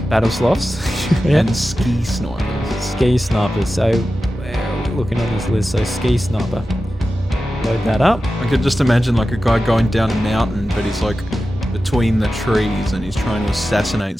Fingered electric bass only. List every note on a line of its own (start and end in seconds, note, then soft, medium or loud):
0.00 0.22 B0 medium
0.25 0.53 B0 loud
0.55 0.83 B0 medium
0.86 1.14 B0 loud
1.16 1.45 B0 medium
1.48 1.76 B0 medium
1.78 2.06 B0 medium
2.09 2.37 B0 medium
2.40 2.68 C#1 loud
2.70 2.99 G1 loud
3.01 3.29 B0 medium
3.31 3.60 A1 loud
3.62 3.90 B0 medium
3.93 4.21 B0 medium
4.23 4.52 B0 medium
4.54 4.83 G1 medium
4.86 5.14 B0 medium
5.15 5.44 B0 medium
5.45 5.74 B0 medium
5.77 6.06 B0 medium
6.08 6.36 B0 medium
6.39 6.67 B0 medium
6.70 6.99 B0 medium
7.01 7.29 B0 medium
7.32 7.60 C#1 loud
7.61 7.90 G1 loud
7.94 8.22 B0 medium
8.24 8.53 A1 loud
8.55 8.83 B0 medium
8.85 9.14 B0 medium
9.17 9.45 B0 medium
9.48 9.76 G1 medium
9.79 10.07 B0 medium
10.08 10.37 B0 medium
10.40 10.68 B0 medium
10.71 10.99 B0 medium
11.01 11.30 B0 medium
11.32 11.61 B0 medium
11.63 11.92 B0 medium
11.93 12.22 B0 medium
12.25 12.53 C#1 loud
12.55 12.84 G1 medium
12.86 13.15 B0 medium
13.17 13.46 C#1 medium
13.48 13.76 E1 medium
13.77 14.00 B0 loud